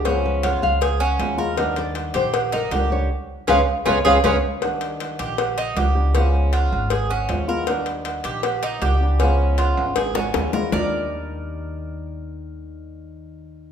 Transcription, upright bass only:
\new Staff \with { instrumentName = "Upright bass" } { \clef bass \time 4/4 \key ees \major \tempo 4 = 157 des,4. des,4. ees,4~ | ees,4. bes,,4. des,4 | r4 des,8 r8 des,8 des,8 des,8 r8 | r4. bes,,4. des,4~ |
des,4. aes,,4. ees,4~ | ees,4. bes,,4. des,4~ | des,4. aes,,4. ees,4 | ees,1~ |
ees,1 | }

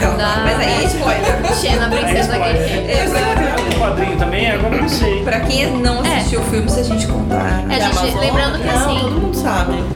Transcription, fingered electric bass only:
\new Staff \with { instrumentName = "Fingered electric bass" } { \clef bass \time 4/4 \key d \mixolydian \tempo 4 = 144 d,8. d,8. a,,8 a,,4 d,8 d,8 | d,8. d,8. a,,8 a,,4 d,8 d,8 | e,8. e,8. b,,8 b,,4 e,8 e,8 | e,8. e,8. b,,8 b,,4 e,8 d,8 |
c,8. c,8. g,8 g,4 c,8 c,8 | c,8. c,8. g,8 g,4 c,8 c,8 | }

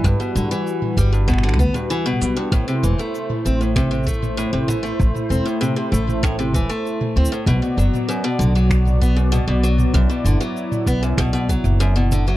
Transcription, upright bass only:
\new Staff \with { instrumentName = "Upright bass" } { \clef bass \time 4/4 \key a \dorian \tempo 4 = 97 g,,16 r16 g,16 r8. g,,4 d,16 r8. b,,16 r16 | a,,16 r16 e,,16 r8. a,,4. r16 a,,8 r16 | a,,16 r16 e,,16 r8. a,,4 e,,16 r8. d,16 r16 | b,,16 r16 fis,,16 r8. b,,4. r16 b,,8 r16 |
b,,16 r16 fis,,16 r8. b,,8 b,,8 r16 fis,,4 r16 | }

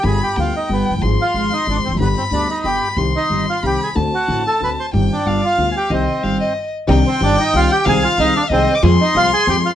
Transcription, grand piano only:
\new Staff \with { instrumentName = "Grand piano" } { \clef bass \time 3/4 \key c \minor \tempo 4 = 185 <g,, g, d g b g'>8 r8 <d, d g b g'>8 r8 <g,, g, d g b g'>8 r32 f,,32 fis,,32 g,,32 | <aes,, aes, f aes c' aes'>8 r8 <aes,, aes, f aes c' aes'>8 r8 <aes,, aes, f aes c' aes'>8 r32 e,32 f,32 fis,32 | <g,, g, d g b g'>8 r8 <d, d g b g'>8 r8 <g,, g, d g b g'>8 r8 | <c, c ees g c' g'>8 r8 <g,, g, ees g c' g'>8 r8 <c, c ees g c' g'>8 r8 |
<d, d a c' fis'>8 r8 <a,, a, d a c' fis'>8 r8 <d, d a c' fis'>8 r8 | <g,, g, ees g c' g'>8 r8 <g,, g, d g b f'>8 r8 <d, d g b f'>8 r8 | <c, c ees g c' g'>8 r8 <g,, g, ees g c' g'>8 r4. | <c, c ees c' d' g'>8 r8 <g,, g, ees c' d' g'>8 r8 <c, c ees c' d' g'>8 r8 |
<c, c ees aes c' aes'>8 r8 <c, c ees aes c' aes'>8 r8 <c, c ees aes c' aes'>8 r8 | <f, f aes c' aes'>8 r8 <c, c f aes c' aes'>8 r8 <f, f aes c' aes'>8 r8 | }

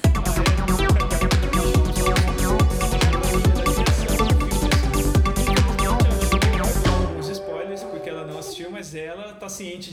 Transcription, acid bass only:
\new Staff \with { instrumentName = "Acid bass" } { \clef bass \time 4/4 \key g \lydian \tempo 4 = 141 fis16 a16 fis16 fis16 r16 g16 fis16 g'16 fis16 r16 fis16 fis16 fis16 fis'16 fis16 r16 | fis16 fis16 fis16 fis8 cis'16 fis16 a16 fis16 r16 fis16 fis16 e16 fis'16 fis16 r16 | g16 b16 g16 g16 r16 a16 g16 a16 g16 r16 g16 g16 g16 g'16 g16 r16 | g16 g16 g16 g8 d'16 g16 b16 g16 r16 g16 g16 g16 fis16 b16 r16 |
fis8 r2. r8 | }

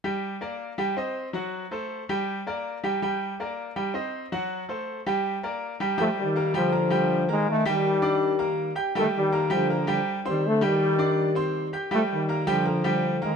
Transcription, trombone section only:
\new Staff \with { instrumentName = "Trombone section" } { \clef bass \time 4/4 \key g \minor \tempo 4 = 162 r1 | r1 | r1 | r1 |
<f a>8 <ees g>4 <d f>2 <ees aes>8 | <ees a>8 <ees g>2. r8 | <ees a>8 <ees g>4 <d f>4. r8 <ees g>8 | <d a>8 <ees g>2. r8 |
<f a>8 <ees g>4 <d f>2 <ees aes>8 | }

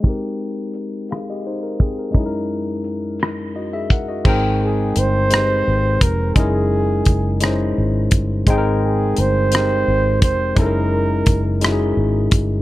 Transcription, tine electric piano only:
\new Staff \with { instrumentName = "Tine electric piano" } { \time 6/8 \key aes \major \tempo 4. = 57 << { r4. <aes' f''>16 <g' ees''>16 <ees' c''>16 bes'16 <c' aes'>16 bes'16~ | bes'16 r4. r16 <ges' ees''>16 <aes' fes''>16 <bes' ges''>16 <ges' ees''>16~ | <ges' ees''>16 r2 r8. | r2. |
r2. | r2. | } \\ { <aes c' ees' g' bes'>2. | <ges, aes des' ees' fes' aes' bes'>2. | <aes c' ees' bes' g''>4 r8 <aes c' ees' g' ces'' c''>4 r8 | <aes des' ees' fes' bes'>4 r8 <aes des' ees' fes' c''>4 r8 |
<aes c' ees' aes' bes' g''>4 r8 <aes c' ees' g' bes'>4 r8 | <aes des' ees' fes' a' bes'>4 r8 <aes des' ees' fes' ges' aes'>4 r8 | } >> }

